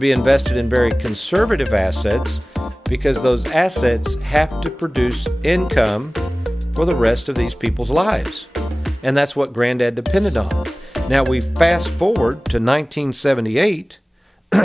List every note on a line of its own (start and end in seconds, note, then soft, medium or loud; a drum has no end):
0.01 maracas medium
0.15 0.43 C2 loud
0.15 0.28 G3 medium
0.15 0.28 A#3 medium
0.15 0.28 D4 medium
0.15 0.28 E4 loud
0.15 kick medium
0.15 closed hi-hat medium
0.15 maracas soft
0.31 snare medium
0.31 maracas medium
0.46 0.87 D2 loud
0.46 0.56 D5 loud
0.46 kick loud
0.46 closed hi-hat medium
0.46 maracas medium
0.61 maracas soft
0.75 0.88 A3 medium
0.75 0.88 C4 medium
0.75 0.88 D4 medium
0.75 0.88 F4 medium
0.75 closed hi-hat medium
0.75 maracas soft
0.91 1.05 D2 medium
0.91 1.01 C5 medium
0.91 kick medium
0.91 maracas medium
1.06 snare loud
1.06 closed hi-hat medium
1.06 maracas medium
1.21 maracas soft
1.35 1.63 A1 medium
1.35 1.48 A3 medium
1.35 1.48 C4 medium
1.35 1.48 D4 medium
1.35 1.48 E4 medium
1.35 1.46 D5 medium
1.35 kick loud
1.35 snare loud
1.35 closed hi-hat medium
1.51 maracas medium
1.66 2.07 D2 loud
1.66 1.76 C5 medium
1.66 closed hi-hat medium
1.66 maracas medium
1.80 closed hi-hat medium
1.80 maracas soft
1.95 2.02 D4 medium
1.95 2.02 F4 medium
1.95 closed hi-hat medium
2.10 2.38 D2 medium
2.10 2.23 A3 medium
2.10 2.23 C4 medium
2.10 2.23 D4 medium
2.10 2.23 F4 medium
2.10 2.21 C5 medium
2.10 maracas medium
2.26 cross-stick loud
2.26 snare medium
2.26 closed hi-hat medium
2.26 maracas medium
2.41 closed hi-hat soft
2.41 maracas medium
2.56 2.69 C2 medium
2.56 2.68 A3 medium
2.56 2.68 C4 medium
2.56 2.68 D4 medium
2.56 2.68 F4 medium
2.56 kick medium
2.56 closed hi-hat medium
2.56 maracas medium
2.71 maracas medium
2.86 3.13 G1 loud
2.86 kick loud
2.86 closed hi-hat medium
2.86 maracas medium
3.01 maracas soft
3.16 3.28 G3 medium
3.16 3.28 A#3 medium
3.16 3.28 D4 medium
3.16 3.28 F4 medium
3.16 3.26 A4 medium
3.16 closed hi-hat medium
3.16 high timbale medium
3.16 maracas soft
3.31 3.45 A#1 medium
3.31 maracas medium
3.46 snare loud
3.46 closed hi-hat medium
3.46 maracas medium
3.61 maracas soft
3.75 4.03 D2 medium
3.75 3.88 G3 medium
3.75 3.88 A#3 medium
3.75 3.88 D4 medium
3.75 3.88 E4 medium
3.75 3.86 A#4 medium
3.75 closed hi-hat medium
3.91 high timbale medium
3.91 maracas medium
4.06 4.47 G1 loud
4.06 4.16 G4 medium
4.06 kick medium
4.06 closed hi-hat medium
4.06 maracas medium
4.21 closed hi-hat soft
4.21 maracas medium
4.35 4.42 D4 medium
4.35 4.42 E4 medium
4.35 4.46 A4 medium
4.35 kick loud
4.35 closed hi-hat medium
4.50 4.65 G1 loud
4.50 4.63 G3 medium
4.50 4.63 A#3 medium
4.50 4.63 D4 medium
4.50 4.63 F4 medium
4.50 maracas medium
4.66 5.08 G4 medium
4.66 cross-stick loud
4.66 closed hi-hat medium
4.66 high timbale medium
4.66 maracas medium
4.81 closed hi-hat soft
4.81 maracas medium
4.95 5.23 A1 medium
4.95 5.08 G3 medium
4.95 5.08 A#3 medium
4.95 5.08 D4 medium
4.95 5.08 G4 medium
4.95 kick medium
4.95 closed hi-hat medium
4.95 maracas soft
5.11 snare medium
5.11 maracas medium
5.26 5.67 A#1 loud
5.26 5.36 A#4 loud
5.26 kick loud
5.26 closed hi-hat medium
5.26 maracas medium
5.41 maracas soft
5.56 5.68 F3 medium
5.56 5.68 A#3 medium
5.56 5.68 C4 medium
5.56 5.68 F4 medium
5.56 closed hi-hat medium
5.56 maracas soft
5.71 5.85 A#1 loud
5.71 5.81 A4 medium
5.71 kick medium
5.71 maracas medium
5.86 snare loud
5.86 closed hi-hat medium
5.86 maracas medium
6.01 maracas soft
6.15 6.43 F2 medium
6.15 6.28 F3 medium
6.15 6.28 A#3 medium
6.15 6.28 C4 medium
6.15 6.28 F4 medium
6.15 6.26 A#4 medium
6.15 kick loud
6.15 snare loud
6.15 closed hi-hat medium
6.31 maracas medium
6.46 6.87 A#1 loud
6.46 6.56 A#4 medium
6.46 closed hi-hat medium
6.46 maracas medium
6.61 closed hi-hat soft
6.61 maracas medium
6.75 6.82 C4 medium
6.75 6.82 F4 medium
6.75 closed hi-hat medium
6.90 7.18 A#1 medium
6.90 7.03 F3 medium
6.90 7.03 A#3 medium
6.90 7.03 C4 medium
6.90 7.03 F4 medium
6.90 7.01 A4 medium
6.90 maracas medium
7.06 cross-stick loud
7.06 snare medium
7.06 closed hi-hat medium
7.06 maracas medium
7.21 closed hi-hat medium
7.21 maracas soft
7.36 7.50 A1 loud
7.36 7.48 F3 medium
7.36 7.48 A#3 medium
7.36 7.48 C4 medium
7.36 7.48 D4 medium
7.36 kick medium
7.36 closed hi-hat medium
7.36 maracas soft
7.51 maracas medium
7.66 7.93 G1 loud
7.66 kick loud
7.66 closed hi-hat medium
7.66 maracas medium
7.81 closed hi-hat medium
7.81 maracas soft
7.95 8.08 G3 medium
7.95 8.08 A#3 medium
7.95 8.08 D4 medium
7.95 8.08 F4 medium
7.95 8.06 A#4 medium
7.95 closed hi-hat medium
7.95 high timbale medium
7.95 maracas medium
8.11 8.24 A#1 medium
8.11 maracas medium
8.26 cross-stick medium
8.26 snare loud
8.26 closed hi-hat medium
8.26 maracas medium
8.41 maracas soft
8.55 8.83 D2 medium
8.55 8.68 G3 medium
8.55 8.68 A#3 medium
8.55 8.68 D4 medium
8.55 8.68 F4 medium
8.55 8.66 A4 medium
8.55 snare loud
8.55 closed hi-hat medium
8.71 high timbale medium
8.71 maracas medium
8.86 kick loud
8.86 snare medium
10.06 10.47 D2 loud
10.06 10.16 D5 loud
10.06 kick loud
10.06 closed hi-hat medium
10.06 crash loud
10.06 maracas medium
10.21 maracas soft
10.35 10.42 D4 medium
10.35 10.42 F4 medium
10.35 closed hi-hat medium
10.50 10.65 D2 loud
10.50 10.63 F3 medium
10.50 10.63 A3 medium
10.50 10.63 C4 medium
10.50 10.63 D4 medium
10.50 10.63 F4 medium
10.50 10.61 C5 medium
10.50 kick loud
10.50 maracas medium
10.66 snare loud
10.66 closed hi-hat medium
10.66 maracas medium
10.81 maracas soft
10.96 11.23 A1 medium
10.96 11.08 F3 medium
10.96 11.08 A3 medium
10.96 11.08 C4 medium
10.96 11.08 D4 medium
10.96 11.08 E4 medium
10.96 11.06 D5 medium
10.96 kick loud
10.96 snare loud
10.96 closed hi-hat medium
10.96 maracas medium
11.11 maracas medium
11.26 11.67 D2 loud
11.26 11.36 C5 medium
11.26 closed hi-hat medium
11.26 maracas medium
11.41 closed hi-hat medium
11.41 maracas medium
11.55 11.62 D4 medium
11.55 11.62 F4 medium
11.55 closed hi-hat medium
11.55 maracas medium
11.70 11.98 D2 medium
11.70 11.83 F3 medium
11.70 11.83 A3 medium
11.70 11.83 C4 medium
11.70 11.83 D4 medium
11.70 11.83 F4 medium
11.70 11.81 C5 medium
11.70 maracas medium
11.86 cross-stick loud
11.86 snare medium
11.86 closed hi-hat medium
11.86 maracas medium
12.01 closed hi-hat medium
12.01 maracas medium
12.15 12.30 C2 loud
12.15 12.28 F3 medium
12.15 12.28 A3 medium
12.15 12.28 C4 medium
12.15 12.28 D4 medium
12.15 12.28 F4 loud
12.15 kick medium
12.15 closed hi-hat medium
12.15 maracas medium
12.31 maracas medium
12.46 12.58 G1 loud
12.46 kick loud
12.46 closed hi-hat medium
12.46 maracas medium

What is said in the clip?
be invested in very conservative assets because those assets have to produce income for the rest of these people's lives. And that's what granddad depended on. Now we fast forward to 1978